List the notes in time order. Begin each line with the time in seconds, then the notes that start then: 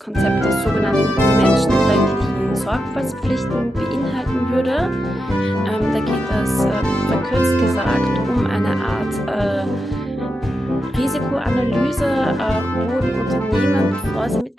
0.14 C2 E3 G3 C4 E4 G5 G6, concert bass drum, crash
0.40 F3 G3 E4 G4 F5 F6, snare
0.65 G1 E3 G4 E5 E6, concert bass drum, snare
0.92 D3 G3 E4 G4 D5 D6, snare
1.04 snare
1.16 C2 C3 A4 C5 C6, concert bass drum
1.43 E3 G3 E4 G4 E5 E6, snare
1.68 G1 C3 C4 G4 A4 C5 C6, concert bass drum
1.94 G3 B3 E4 G4, snare
2.20 C2, concert bass drum, snare, crash
2.46 E3 G3 C4
2.58 E4 C5, snare
2.71 G1 C4 A4, concert bass drum, snare
2.85 snare
2.96 E3 G3 C4, snare
3.10 D4 B4
3.22 C2 E4 C5, concert bass drum, snare
3.48 E3 G3 C4 F4 D5, snare
3.73 G1 E4 C5, concert bass drum, snare
4.00 E3 G3 C4
4.13 D4 B4
4.25 F2 C4 A4, concert bass drum, snare
4.50 F3 C4
4.65 D4 B4, snare
4.77 C2 F4 C5, concert bass drum, snare
4.91 snare
5.01 F3 C4, snare
5.16 C4 A4
5.27 G2 D4 B4, concert bass drum, snare
5.53 F3 A3 B3, snare
5.68 C4 A4
5.79 D2 D4 A4, concert bass drum, snare
6.05 F3 A3 B3 G4
6.30 C2, concert bass drum, snare, crash
6.56 E3 G3 C4
6.70 E4 C5, snare
6.81 G1 C4 A4, concert bass drum, snare
6.95 snare
7.08 E3 G3 C4, snare
7.21 D4 B4
7.33 F2 F4 C5, concert bass drum, snare
7.59 F3 A3 C4, snare
7.72 E4 C5
7.84 C2 D4 B4, concert bass drum, snare
8.12 F3 A3 C4
8.23 C4 A4
8.36 G2 C4 G4, concert bass drum, snare
8.63 D3 G3 C4
8.75 snare
8.87 D2 C4, concert bass drum, snare
9.01 A3, snare
9.13 D3 G3 C4, snare
9.39 G2 B3, concert bass drum, snare
9.52 C4
9.65 D3 G3 B3
9.78 D4
9.90 D2 C4 A4, concert bass drum, snare
10.05 C4
10.16 D3 G3 B3 G4
10.42 C2, concert bass drum, snare, crash
10.67 E3 G3 C4
10.81 E4 C5, snare
10.94 G1 C4 A4, concert bass drum, snare
11.07 snare
11.17 E3 G3 C4, snare
11.32 D4 B4
11.44 C2 E4 C5, concert bass drum, snare
11.70 E3 G3 C4 F4 D5, snare
11.96 G1 E4 C5, concert bass drum, snare
12.22 E3 G3 C4
12.36 D4 B4
12.48 F2 C4 A4, concert bass drum, snare
12.73 F3 A3 C4
12.87 D4 B4, snare
12.99 C2 F4 C5, concert bass drum, snare
13.13 snare
13.26 F3 A3 C4, snare
13.39 C4 A4
13.51 G2 D4 B4, concert bass drum, snare
13.77 F3 G3 A3, snare
13.90 C4 A4
14.01 D2 B3 G4, concert bass drum, snare
14.28 F3 G3 A3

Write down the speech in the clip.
Konzept der sogenannten menschenrechtlichen Sorgfaltspflichten beinhalten würde. Ähm, da geht es äh, verkürzt gesagt um eine Art Risikoanalyse, äh, wo im Unternehmen, bevor sie mit